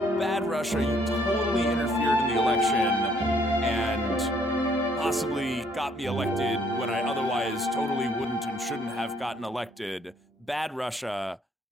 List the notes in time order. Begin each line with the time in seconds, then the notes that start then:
Already playing: D#2 G3 A#3 F4 G4 D#5
0.71 D2 A#3 F4 D5
1.53 A#3
1.93 A5
2.35 F4 A4 G5
3.20 D2 C4 F5
4.08 C4 D5
5.04 F4 A4
6.03 G2 A#3 F4 G5
6.11 G3
6.18 D4
6.25 F4
6.32 A#4
6.39 F5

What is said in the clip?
bad Russia, you totally interfered in the election and possibly got me elected when I otherwise totally wouldn't and shouldn't have gotten elected. Bad Russia,